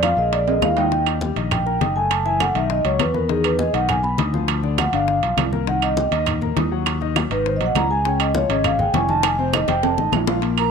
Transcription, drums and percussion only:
0.03 high bongo, high conga, high timbale, low timbale, claves
0.18 high conga
0.33 high bongo, high conga, high timbale
0.48 high bongo, high conga, high timbale
0.62 high bongo, low bongo, high conga, low timbale, claves
0.77 low timbale
0.92 high bongo, high conga
1.06 high bongo, high conga, high timbale, claves
1.21 high bongo, high conga
1.36 high bongo, high conga, high timbale
1.51 high bongo, high conga, low conga, high timbale, claves
1.66 high bongo, high conga
1.81 high bongo, low bongo, high conga, high timbale
2.11 high bongo, high conga, high timbale, claves
2.26 high bongo, high conga
2.40 high bongo, high conga, high timbale, claves
2.55 high bongo, high conga, high timbale
2.70 high bongo, high conga
2.85 high bongo, high conga, high timbale
2.99 high bongo, low bongo, high conga, high timbale, claves
3.14 high conga
3.29 high bongo, high conga
3.44 high bongo, high conga, high timbale, claves
3.59 high bongo, high conga
3.74 high bongo, high conga, high timbale
3.89 high bongo, high conga, low conga, high timbale, claves
4.04 high bongo, high conga
4.18 high bongo, low bongo, high conga, high timbale
4.34 high conga
4.48 high bongo, high conga, high timbale, claves
4.63 high bongo, high conga
4.78 high bongo, high conga, high timbale, claves
4.93 high bongo, high conga, high timbale
5.08 high bongo, high conga
5.23 high bongo, high conga, high timbale
5.37 high bongo, low bongo, high conga, high timbale, low timbale, claves
5.53 high conga
5.67 high bongo, high conga
5.82 high bongo, high conga, high timbale, claves
5.97 high bongo, high conga
6.12 high bongo, high timbale
6.26 high bongo, high conga, low conga, high timbale, claves
6.42 high bongo, high conga, low conga
6.57 high bongo, low bongo, high conga, high timbale, low timbale
6.86 high bongo, high conga, high timbale, claves
7.01 high bongo, high conga
7.16 high bongo, high conga, high timbale, claves
7.31 high bongo, high conga, high timbale
7.45 high bongo, high conga
7.60 high bongo, high conga, high timbale
7.75 high bongo, low bongo, high conga, high timbale, low timbale, claves
8.05 high bongo, high conga
8.20 high bongo, high conga, high timbale, claves
8.35 high bongo, high conga
8.49 high bongo, high conga, high timbale
8.64 high bongo, high conga, low conga, high timbale, claves
8.79 high bongo, high conga, low conga
8.94 high bongo, low bongo, high conga, high timbale, low timbale
9.09 high conga
9.23 high bongo, high timbale, claves
9.39 high conga
9.53 low bongo, high conga, high timbale, claves
9.68 low bongo, high conga, high timbale
9.83 low bongo, high conga, high timbale
9.98 low bongo, high conga
10.13 low bongo, high conga, low timbale, claves
10.27 low bongo, low timbale
10.42 high bongo, high conga, high timbale
10.57 high bongo, high conga, high timbale, claves

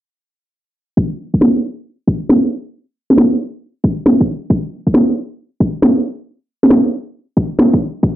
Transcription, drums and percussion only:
0.97 kick
1.34 kick
1.41 snare
2.07 kick
2.29 snare
3.10 snare
3.18 snare
3.84 kick
4.06 snare
4.21 kick
4.50 kick
4.87 kick
4.94 snare
5.60 kick
5.82 snare
6.63 snare
6.70 snare
7.37 kick
7.59 snare
7.73 kick
8.03 kick

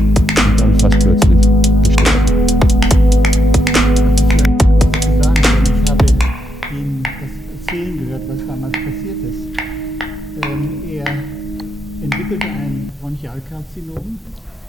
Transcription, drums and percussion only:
0.16 kick, closed hi-hat
0.29 finger snap
0.37 snare, clap, closed hi-hat
0.58 closed hi-hat
0.79 closed hi-hat
0.92 finger snap
1.01 closed hi-hat
1.22 kick, closed hi-hat
1.43 closed hi-hat
1.64 closed hi-hat
1.85 closed hi-hat
1.98 finger snap
2.06 snare, clap, closed hi-hat
2.27 closed hi-hat
2.48 closed hi-hat
2.62 kick
2.70 closed hi-hat
2.82 finger snap
2.91 kick, closed hi-hat
3.12 closed hi-hat
3.25 finger snap
3.33 closed hi-hat
3.54 kick, closed hi-hat
3.67 finger snap
3.75 snare, clap, closed hi-hat
3.96 closed hi-hat
4.18 closed hi-hat
4.30 finger snap
4.39 closed hi-hat
4.60 kick, closed hi-hat
4.81 kick, closed hi-hat
4.94 finger snap
5.02 closed hi-hat
5.23 closed hi-hat
5.36 finger snap
5.44 snare, clap, closed hi-hat
5.66 closed hi-hat
5.87 closed hi-hat
6.00 kick
6.08 closed hi-hat
6.21 finger snap
6.63 finger snap
7.05 finger snap
7.68 finger snap
8.74 finger snap
9.58 finger snap
10.01 finger snap
10.43 finger snap
11.06 finger snap
12.12 finger snap
12.41 finger snap

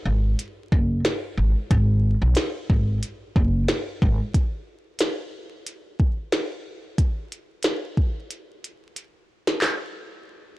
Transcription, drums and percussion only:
0.39 closed hi-hat
0.72 kick
1.05 snare, closed hi-hat
1.71 kick, closed hi-hat
2.35 snare, closed hi-hat
2.70 kick
3.03 closed hi-hat
3.36 kick
3.68 snare, closed hi-hat
4.02 kick
4.34 kick, closed hi-hat
4.99 snare, closed hi-hat
5.67 closed hi-hat
6.00 kick
6.32 snare, closed hi-hat
6.98 kick, closed hi-hat
7.32 closed hi-hat
7.63 snare, closed hi-hat
7.97 kick
8.31 closed hi-hat
8.64 closed hi-hat
8.96 closed hi-hat
9.47 snare
9.62 snare, clap

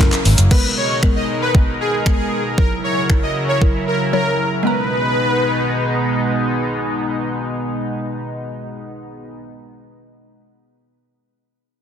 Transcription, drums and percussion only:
0.00 clap
0.12 clap, closed hi-hat, shaker
0.25 open hi-hat, shaker
0.38 closed hi-hat, shaker
0.51 kick, crash
1.03 finger snap, kick
1.55 kick
2.06 finger snap, kick
2.58 kick
3.10 finger snap, kick
3.62 kick

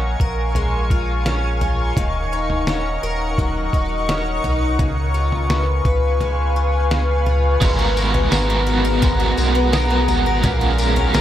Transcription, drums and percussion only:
0.20 kick
0.55 floor tom
0.90 kick
1.26 snare
1.61 floor tom
1.97 kick, floor tom
2.50 floor tom
2.67 snare
3.38 kick, floor tom
3.73 kick
4.09 snare
4.44 floor tom
4.79 kick, floor tom
5.32 floor tom
5.50 snare
5.85 kick, floor tom
6.21 floor tom
6.91 snare
7.27 floor tom
7.61 kick, floor tom, crash, tambourine
7.97 tambourine
8.14 floor tom
8.32 snare, tambourine
9.03 kick, floor tom, tambourine
9.38 tambourine
9.73 snare, tambourine
10.09 floor tom, tambourine
10.44 kick, floor tom, tambourine
10.79 tambourine
10.97 floor tom
11.15 snare, tambourine

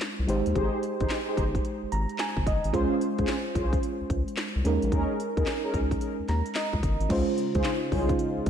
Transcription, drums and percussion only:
0.00 snare, clap, closed hi-hat
0.29 closed hi-hat
0.46 closed hi-hat
0.56 kick, closed hi-hat
0.83 closed hi-hat
1.00 kick, closed hi-hat
1.10 snare, clap, closed hi-hat
1.37 kick, closed hi-hat
1.55 kick, closed hi-hat
1.65 closed hi-hat
1.92 closed hi-hat
2.09 closed hi-hat
2.18 snare, clap, closed hi-hat
2.37 kick
2.47 kick, closed hi-hat
2.64 closed hi-hat
2.74 kick, closed hi-hat
3.01 closed hi-hat
3.18 kick, closed hi-hat
3.27 snare, clap, closed hi-hat
3.55 kick, closed hi-hat
3.73 kick, closed hi-hat
3.83 closed hi-hat
4.10 kick, closed hi-hat
4.28 closed hi-hat
4.37 snare, clap, closed hi-hat
4.65 closed hi-hat
4.82 closed hi-hat
4.92 kick, closed hi-hat
5.20 closed hi-hat
5.37 kick, closed hi-hat
5.46 snare, clap, closed hi-hat
5.74 kick, closed hi-hat
5.91 kick, closed hi-hat
6.01 closed hi-hat
6.28 snare, closed hi-hat
6.46 closed hi-hat
6.55 snare, clap, closed hi-hat
6.73 kick
6.83 kick, closed hi-hat
7.01 closed hi-hat
7.10 kick, closed hi-hat, crash
7.38 closed hi-hat
7.55 kick, closed hi-hat
7.64 snare, clap, closed hi-hat
7.92 kick, open hi-hat
8.09 kick, closed hi-hat
8.19 closed hi-hat
8.46 closed hi-hat

